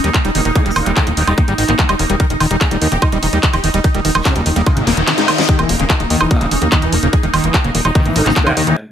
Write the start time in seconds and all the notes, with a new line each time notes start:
Already playing: D#4
0.04 D#2 G3 A#3, closed hi-hat
0.14 D#3 A#3, kick, clap, closed hi-hat, high woodblock
0.25 D#1 G3 D#4, closed hi-hat
0.35 E1 D#3 A#3, open hi-hat
0.45 D#1 D#3 A#3, closed hi-hat
0.55 D#3 G#4, kick, closed hi-hat
0.66 D#1 G3 A#3, closed hi-hat
0.76 D#1 D#3 A#3, open hi-hat, high woodblock
0.86 D#1 G3 A#3, closed hi-hat
0.97 D#3 G4, kick, clap, closed hi-hat
1.07 D#1 D#3 A#3, closed hi-hat
1.17 D#1 D#3 A#3, open hi-hat
1.27 D#1 G3 D#4, closed hi-hat, high woodblock
1.38 D#3 A#3, kick, closed hi-hat
1.48 G#1 G3 A#3, closed hi-hat
1.58 G#1 D#3 D#4, open hi-hat
1.68 G#1 D#3 A#3, clap, closed hi-hat
1.79 D#3 A#3, kick, clap, closed hi-hat
1.89 D#1 G3 D#4, closed hi-hat, high woodblock
1.99 D#1 D#3 A#3, open hi-hat
2.10 D#1 G3 A#3, closed hi-hat
2.20 D#3 A#4, kick, closed hi-hat
2.30 D#1 D#3 D#4, closed hi-hat
2.40 D#1 D#3 D#4, open hi-hat, high woodblock
2.51 D#1 G3 D#4, closed hi-hat
2.61 D#3 G#4, kick, clap, closed hi-hat
2.71 D#1 G3 D#4, closed hi-hat
2.82 D#2 D#3 D#4, open hi-hat
2.92 D#1 D#3 G4, closed hi-hat
3.02 D#3 D#4, kick, closed hi-hat, high woodblock
3.12 D#1 G3 D#4, closed hi-hat
3.23 D#1 D#3 D#4, open hi-hat
3.33 D#2 G3 D#4, closed hi-hat
3.43 D#3 D#4, kick, clap, closed hi-hat
3.53 D#1 D#3 G4, closed hi-hat, high woodblock
3.64 E1 D#3 D#4, open hi-hat
3.74 D#1 G3 D#4, closed hi-hat
3.84 D#3 D#4, kick, closed hi-hat
3.94 D#1 D#3 G3, closed hi-hat
4.05 D#1 D#3, open hi-hat
4.15 D#1 D#3, closed hi-hat, high woodblock
4.25 D#3 C#4, kick, clap, closed hi-hat
4.36 D#1 D#3 G3, closed hi-hat
4.46 D#1 D#3, open hi-hat
4.56 D#1 G3 A#3, closed hi-hat
4.66 D#3, kick, closed hi-hat, reverse cymbal, high woodblock
4.77 G#1 D#3, closed hi-hat
4.87 D#1 A#3, snare, open hi-hat
4.97 D#1 D#3, closed hi-hat
5.08 D#3, snare, clap, closed hi-hat
5.18 G#3 D#4, snare, closed hi-hat
5.28 D#3, open hi-hat, high woodblock
5.38 D#3 G3, snare, closed hi-hat
5.49 D#3 D#4 G4, kick, closed hi-hat, impact
5.59 D#1 E3 A#3, closed hi-hat, high woodblock
5.69 D#1 G3 A#3, open hi-hat
5.79 D#1 C#3 A#3, closed hi-hat
5.90 D#3 D#4, kick, clap, closed hi-hat
6.00 D#1 D#3 A#3, closed hi-hat
6.10 D#2 D#3 A#3, open hi-hat
6.21 D#1 E3 D#4, high woodblock
6.31 G3 A#3, kick, closed hi-hat
6.41 D#1 C#3 A#3, closed hi-hat
6.51 D#1 D#3 C#4, open hi-hat
6.62 D#2 D#3 A#3, closed hi-hat
6.72 D#3 A#3, kick, clap, closed hi-hat, high woodblock
6.82 D#1 E3 D#4, closed hi-hat
6.92 E1 G3 A#3, open hi-hat
7.03 D#1 C#3 A#3, closed hi-hat
7.13 D#3 G#4, kick, closed hi-hat
7.23 D#1 D#3 A#3, closed hi-hat
7.34 D#1 D#3 A#3, open hi-hat, high woodblock
7.44 D#1 E3 A#3, closed hi-hat
7.54 G3 G4, kick, clap, closed hi-hat
7.64 D#1 C#3 A#3, closed hi-hat
7.75 D#1 D#3 A#3, open hi-hat
7.85 D#1 D#3 D#4, closed hi-hat, high woodblock
7.95 D#3 A#3, kick, closed hi-hat
8.05 G#1 E3 A#3, closed hi-hat
8.16 G#1 G3 D#4, open hi-hat
8.26 G#1 C#3 A#3, clap, closed hi-hat
8.36 D#3 A#3, kick, clap, closed hi-hat
8.47 D#2 D#3 D#4, closed hi-hat, high woodblock
8.57 D#2 D#3 A#3, open hi-hat
8.67 D#2 E3 A#3, closed hi-hat